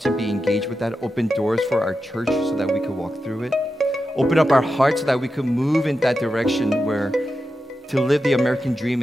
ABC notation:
X:1
M:4/4
L:1/16
Q:1/4=108
K:Elyd
V:1 name="Synth pluck"
G z2 B3 z3 c z B c3 z | d z2 c3 z3 d z c c3 z | G z2 B3 z3 c z B c3 z | d z2 B3 z3 c z B c3 z |]
V:2 name="Grand piano"
[B,EGB]16 | [CDFA]12- [CDFA]2 [CEGB]2- | [CEGB]12- [CEGB]2 [CDFB]2- | [CDFB]12- [CDFB]2 z2 |]